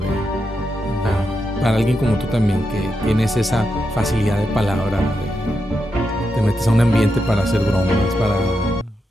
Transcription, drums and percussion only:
0, 0, Header, 1, 2, 480
1, 0, Start_track
1, 0, Tempo, 487805
1, 97, Time_signature, 4, 2, 24, 8
1, 8670, End_track
2, 0, Start_track
2, 0, Title_t, "Taiko and cinematic ensemble drums"
2, 92, Note_on_c, 9, 41, 76
2, 191, Note_off_c, 9, 41, 0
2, 1053, Note_on_c, 9, 41, 67
2, 1152, Note_off_c, 9, 41, 0
2, 2014, Note_on_c, 9, 41, 74
2, 2113, Note_off_c, 9, 41, 0
2, 2974, Note_on_c, 9, 41, 68
2, 3072, Note_off_c, 9, 41, 0
2, 3937, Note_on_c, 9, 41, 82
2, 4036, Note_off_c, 9, 41, 0
2, 4896, Note_on_c, 9, 41, 71
2, 4994, Note_off_c, 9, 41, 0
2, 5135, Note_on_c, 9, 47, 65
2, 5234, Note_off_c, 9, 47, 0
2, 5377, Note_on_c, 9, 48, 88
2, 5475, Note_off_c, 9, 48, 0
2, 5614, Note_on_c, 9, 43, 84
2, 5712, Note_off_c, 9, 43, 0
2, 5856, Note_on_c, 9, 41, 84
2, 5955, Note_off_c, 9, 41, 0
2, 6812, Note_on_c, 9, 41, 71
2, 6910, Note_off_c, 9, 41, 0
2, 7773, Note_on_c, 9, 41, 94
2, 7871, Note_off_c, 9, 41, 0
2, 8670, End_track
0, 0, End_of_file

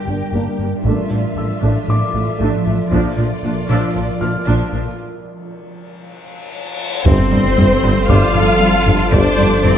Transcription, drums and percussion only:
0, 0, Header, 1, 2, 480
1, 0, Start_track
1, 0, Tempo, 517241
1, 793, Time_signature, 4, 2, 24, 8
1, 9071, End_track
2, 0, Start_track
2, 0, Title_t, "Taiko and cinematic ensemble drums"
2, 2711, Note_on_c, 9, 41, 64
2, 2804, Note_off_c, 9, 41, 0
2, 6550, Note_on_c, 9, 41, 118
2, 6643, Note_off_c, 9, 41, 0
2, 6792, Note_on_c, 9, 43, 64
2, 6885, Note_off_c, 9, 43, 0
2, 7031, Note_on_c, 9, 43, 79
2, 7124, Note_off_c, 9, 43, 0
2, 7273, Note_on_c, 9, 37, 47
2, 7366, Note_off_c, 9, 37, 0
2, 7511, Note_on_c, 9, 41, 89
2, 7604, Note_off_c, 9, 41, 0
2, 8231, Note_on_c, 9, 43, 66
2, 8324, Note_off_c, 9, 43, 0
2, 8469, Note_on_c, 9, 41, 119
2, 8562, Note_off_c, 9, 41, 0
2, 8711, Note_on_c, 9, 43, 63
2, 8804, Note_off_c, 9, 43, 0
2, 8950, Note_on_c, 9, 43, 76
2, 9043, Note_off_c, 9, 43, 0
2, 9071, End_track
0, 0, End_of_file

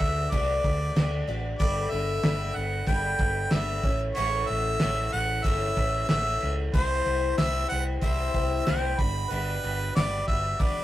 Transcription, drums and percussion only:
0, 0, Header, 1, 2, 480
1, 0, Start_track
1, 0, Key_signature, 1, "major"
1, 0, Tempo, 642398
1, 1200, Time_signature, 4, 2, 24, 8
1, 8093, End_track
2, 0, Start_track
2, 0, Title_t, "Drums"
2, 4, Note_on_c, 9, 36, 83
2, 4, Note_on_c, 9, 49, 66
2, 78, Note_off_c, 9, 36, 0
2, 79, Note_off_c, 9, 49, 0
2, 241, Note_on_c, 9, 49, 79
2, 243, Note_on_c, 9, 36, 94
2, 315, Note_off_c, 9, 49, 0
2, 317, Note_off_c, 9, 36, 0
2, 480, Note_on_c, 9, 36, 96
2, 485, Note_on_c, 9, 49, 62
2, 555, Note_off_c, 9, 36, 0
2, 560, Note_off_c, 9, 49, 0
2, 719, Note_on_c, 9, 49, 91
2, 722, Note_on_c, 9, 38, 116
2, 793, Note_off_c, 9, 49, 0
2, 797, Note_off_c, 9, 38, 0
2, 959, Note_on_c, 9, 49, 60
2, 1034, Note_off_c, 9, 49, 0
2, 1196, Note_on_c, 9, 36, 112
2, 1197, Note_on_c, 9, 49, 88
2, 1270, Note_off_c, 9, 36, 0
2, 1272, Note_off_c, 9, 49, 0
2, 1436, Note_on_c, 9, 49, 57
2, 1510, Note_off_c, 9, 49, 0
2, 1667, Note_on_c, 9, 49, 79
2, 1671, Note_on_c, 9, 38, 123
2, 1742, Note_off_c, 9, 49, 0
2, 1746, Note_off_c, 9, 38, 0
2, 1912, Note_on_c, 9, 49, 59
2, 1987, Note_off_c, 9, 49, 0
2, 2139, Note_on_c, 9, 49, 76
2, 2147, Note_on_c, 9, 36, 102
2, 2214, Note_off_c, 9, 49, 0
2, 2221, Note_off_c, 9, 36, 0
2, 2380, Note_on_c, 9, 49, 57
2, 2386, Note_on_c, 9, 36, 90
2, 2454, Note_off_c, 9, 49, 0
2, 2461, Note_off_c, 9, 36, 0
2, 2619, Note_on_c, 9, 49, 79
2, 2623, Note_on_c, 9, 38, 113
2, 2694, Note_off_c, 9, 49, 0
2, 2698, Note_off_c, 9, 38, 0
2, 2862, Note_on_c, 9, 49, 54
2, 2866, Note_on_c, 9, 36, 98
2, 2937, Note_off_c, 9, 49, 0
2, 2941, Note_off_c, 9, 36, 0
2, 3098, Note_on_c, 9, 49, 79
2, 3173, Note_off_c, 9, 49, 0
2, 3341, Note_on_c, 9, 49, 56
2, 3415, Note_off_c, 9, 49, 0
2, 3582, Note_on_c, 9, 49, 83
2, 3585, Note_on_c, 9, 38, 110
2, 3656, Note_off_c, 9, 49, 0
2, 3660, Note_off_c, 9, 38, 0
2, 3823, Note_on_c, 9, 49, 57
2, 3897, Note_off_c, 9, 49, 0
2, 4064, Note_on_c, 9, 49, 82
2, 4070, Note_on_c, 9, 36, 102
2, 4138, Note_off_c, 9, 49, 0
2, 4144, Note_off_c, 9, 36, 0
2, 4308, Note_on_c, 9, 49, 71
2, 4311, Note_on_c, 9, 36, 83
2, 4383, Note_off_c, 9, 49, 0
2, 4386, Note_off_c, 9, 36, 0
2, 4546, Note_on_c, 9, 49, 85
2, 4550, Note_on_c, 9, 38, 110
2, 4621, Note_off_c, 9, 49, 0
2, 4625, Note_off_c, 9, 38, 0
2, 4785, Note_on_c, 9, 49, 61
2, 4860, Note_off_c, 9, 49, 0
2, 5032, Note_on_c, 9, 49, 87
2, 5034, Note_on_c, 9, 36, 123
2, 5107, Note_off_c, 9, 49, 0
2, 5108, Note_off_c, 9, 36, 0
2, 5274, Note_on_c, 9, 49, 61
2, 5348, Note_off_c, 9, 49, 0
2, 5512, Note_on_c, 9, 49, 90
2, 5516, Note_on_c, 9, 38, 117
2, 5587, Note_off_c, 9, 49, 0
2, 5591, Note_off_c, 9, 38, 0
2, 5752, Note_on_c, 9, 49, 60
2, 5826, Note_off_c, 9, 49, 0
2, 5987, Note_on_c, 9, 49, 71
2, 5994, Note_on_c, 9, 36, 99
2, 6062, Note_off_c, 9, 49, 0
2, 6069, Note_off_c, 9, 36, 0
2, 6232, Note_on_c, 9, 49, 63
2, 6235, Note_on_c, 9, 36, 85
2, 6307, Note_off_c, 9, 49, 0
2, 6310, Note_off_c, 9, 36, 0
2, 6474, Note_on_c, 9, 49, 84
2, 6478, Note_on_c, 9, 38, 112
2, 6549, Note_off_c, 9, 49, 0
2, 6552, Note_off_c, 9, 38, 0
2, 6715, Note_on_c, 9, 36, 100
2, 6715, Note_on_c, 9, 49, 54
2, 6790, Note_off_c, 9, 36, 0
2, 6790, Note_off_c, 9, 49, 0
2, 6952, Note_on_c, 9, 49, 81
2, 7027, Note_off_c, 9, 49, 0
2, 7199, Note_on_c, 9, 49, 55
2, 7273, Note_off_c, 9, 49, 0
2, 7443, Note_on_c, 9, 49, 84
2, 7446, Note_on_c, 9, 38, 124
2, 7517, Note_off_c, 9, 49, 0
2, 7521, Note_off_c, 9, 38, 0
2, 7681, Note_on_c, 9, 36, 80
2, 7685, Note_on_c, 9, 49, 57
2, 7755, Note_off_c, 9, 36, 0
2, 7760, Note_off_c, 9, 49, 0
2, 7920, Note_on_c, 9, 36, 113
2, 7923, Note_on_c, 9, 49, 73
2, 7995, Note_off_c, 9, 36, 0
2, 7998, Note_off_c, 9, 49, 0
2, 8093, End_track
0, 0, End_of_file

